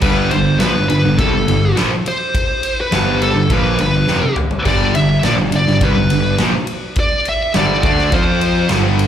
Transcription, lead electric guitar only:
0.02 0.30 B4 loud
0.31 0.58 C5 loud
0.60 0.87 B4 loud
0.89 1.19 B4 medium
1.19 1.73 A4 medium
2.08 2.81 C5 loud
2.81 3.22 B4 loud
3.23 3.49 A4 medium
3.53 3.80 B4 medium
3.81 4.34 B4 medium
4.67 4.95 D5 loud
4.96 5.24 E5 loud
5.25 5.32 D5 medium
5.56 5.81 D5 medium
5.84 6.37 B4 medium
7.00 7.25 D5 loud
7.29 7.54 E5 loud
7.57 7.82 D5 loud
7.83 8.13 D5 medium
8.13 8.67 C5 medium

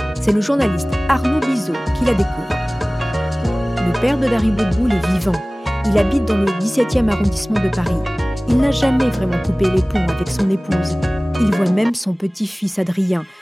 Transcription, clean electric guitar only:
0.00 0.12 F#4 medium
0.00 0.12 D#5 medium
0.62 0.75 F#4 medium
0.62 0.75 C#5 medium
0.93 1.07 F#4 medium
0.93 1.06 C#5 medium
1.25 1.38 F#4 medium
1.25 1.38 D#5 medium
1.43 1.53 F4 medium
1.43 1.52 C#5 medium
1.75 1.84 C#4 medium
1.75 1.84 A#4 medium
2.06 2.16 F4 medium
2.06 2.16 C#5 medium
2.51 2.65 F#4 medium
2.51 2.64 D#5 medium
3.01 3.11 F4 medium
3.01 3.10 C#5 medium
3.14 3.28 C#4 medium
3.14 3.27 A#4 medium
3.77 3.91 G#4 medium
3.77 3.90 F5 medium
3.96 4.06 F#4 medium
3.96 4.05 D#5 medium
4.27 4.37 F4 medium
4.27 4.37 C#5 medium
4.59 4.69 F#4 medium
4.59 4.68 D#5 medium
4.90 5.00 G#4 medium
4.90 5.00 F5 medium
5.04 5.17 F#4 medium
5.04 5.17 D#5 medium
5.67 5.80 F4 medium
5.67 5.80 C#5 medium
5.98 6.12 F#4 medium
5.98 6.11 C#5 medium
6.30 6.44 F#4 medium
6.30 6.43 D#5 medium
6.48 6.58 F4 medium
6.48 6.57 C#5 medium
6.80 6.90 C#4 medium
6.80 6.89 A#4 medium
7.11 7.21 F4 medium
7.11 7.21 C#5 medium
7.56 7.70 F#4 medium
7.56 7.69 D#5 medium
8.06 8.16 F4 medium
8.06 8.16 C#5 medium
8.19 8.33 C#4 medium
8.19 8.32 A#4 medium
8.82 8.96 A#4 medium
8.82 8.96 F#5 medium
9.01 9.11 F#4 medium
9.01 9.10 D#5 medium
9.32 9.42 F4 medium
9.32 9.42 C#5 medium
9.64 9.74 F#4 medium
9.64 9.73 D#5 medium
9.96 10.05 A#4 medium
9.96 10.05 F#5 medium
10.09 10.23 F#4 medium
10.09 10.22 D#5 medium
10.72 10.86 F#4 medium
10.72 10.85 C#5 medium
11.04 11.17 F#4 medium
11.04 11.17 C#5 medium
11.35 11.49 F#4 medium
11.35 11.48 D#5 medium
11.54 11.63 F4 medium
11.54 11.63 C#5 medium
11.85 11.90 C#4 medium
11.85 11.90 A#4 medium

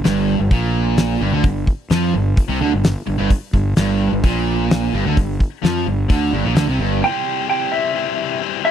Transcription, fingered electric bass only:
0.05 0.37 G1 medium
0.39 0.50 G1 medium
0.51 1.17 A#1 medium
1.21 1.32 G1 medium
1.32 1.43 D2 medium
1.44 1.66 G1 medium
1.90 2.12 F2 medium
2.14 2.36 G1 medium
2.49 2.60 C2 medium
2.61 2.72 D2 medium
2.74 2.95 G1 medium
3.08 3.18 G1 medium
3.20 3.30 G1 medium
3.53 3.75 G1 medium
3.77 4.10 G1 medium
4.12 4.23 G1 medium
4.23 4.89 A#1 medium
4.93 5.04 G1 medium
5.05 5.16 D2 medium
5.17 5.39 G1 medium
5.64 5.85 F2 medium
5.86 6.08 G1 medium
6.10 6.31 D2 medium
6.33 6.44 G1 medium
6.45 6.54 A#1 medium
6.55 6.66 D2 loud
6.67 6.78 C2 medium
6.79 7.01 G1 medium

